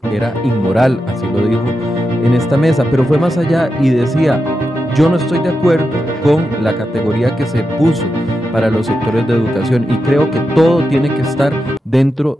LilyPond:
<<
  \new Staff \with { instrumentName = "Grand piano" } { \time 5/4 \key bes \major \tempo 4 = 102 r8 <bes' bes''>2. r4. | r2 r8 c'''4. bes''4~ | bes''2 r2. | a''2. r2 | }
  \new Staff \with { instrumentName = "Viola section" } { \time 5/4 \key bes \major <d' bes'>16 <d' bes'>16 <d' bes'>16 <d' bes'>16 <d' bes'>16 <d' bes'>16 r16 <d' bes'>16 <d' bes'>16 <d' bes'>16 <d' bes'>16 <d' bes'>16 <d' bes'>16 <d' bes'>16 <d' bes'>16 <d' bes'>16 <d' bes'>16 <d' bes'>16 <d' bes'>16 <d' bes'>16 | <ees' g'>16 <ees' g'>16 <ees' g'>16 <ees' g'>16 <ees' g'>16 <ees' g'>16 r16 <ees' g'>16 <ees' g'>16 <ees' g'>16 <ees' g'>16 <ees' g'>16 <ees' g'>16 <ees' g'>16 <ees' g'>16 <ees' g'>16 <ees' g'>16 <ees' g'>16 <ees' g'>16 <ees' g'>16 | <d' bes'>16 <d' bes'>16 <d' bes'>16 <d' bes'>16 <d' bes'>16 <d' bes'>16 r16 <d' bes'>16 <d' bes'>16 <d' bes'>16 <d' bes'>16 <d' bes'>16 <d' bes'>16 <d' bes'>16 <d' bes'>16 <d' bes'>16 <d' bes'>16 <d' bes'>16 <d' bes'>16 <d' bes'>16 | <ees' g'>16 <ees' g'>16 <ees' g'>16 <ees' g'>16 <ees' g'>16 <ees' g'>16 r16 <ees' g'>16 <ees' g'>16 <ees' g'>16 <ees' g'>16 <ees' g'>16 <ees' g'>16 <ees' g'>16 <ees' g'>16 <ees' g'>16 <ees' g'>16 <ees' g'>16 <ees' g'>16 <ees' g'>16 | }
  \new Staff \with { instrumentName = "Synth drone" } { \time 5/4 \key bes \major <f bes f' d''>1~ <f bes f' d''>4 | <g c' ees' ees''>1~ <g c' ees' ees''>4 | <f bes f' d''>1~ <f bes f' d''>4 | <g c' ees' ees''>1~ <g c' ees' ees''>4 | }
  \new Staff \with { instrumentName = "Cello section" } { \clef bass \time 5/4 \key bes \major bes,16 bes,16 bes,16 bes,16 bes,16 bes,16 r16 bes,16 bes,16 bes,16 bes,16 bes,16 bes,16 bes,16 bes,16 bes,16 bes,16 bes,16 bes,16 bes,16 | c16 c16 c16 c16 c16 c16 r16 c16 c16 c16 c16 c16 c16 c16 c16 c16 c16 c16 c16 c16 | bes,16 bes,16 bes,16 bes,16 bes,16 bes,16 r16 bes,16 bes,16 bes,16 bes,16 bes,16 bes,16 bes,16 bes,16 bes,16 bes,16 bes,16 bes,16 bes,16 | c16 c16 c16 c16 c16 c16 r16 c16 c16 c16 c16 c16 c16 c16 c16 c16 c16 c16 c16 c16 | }
>>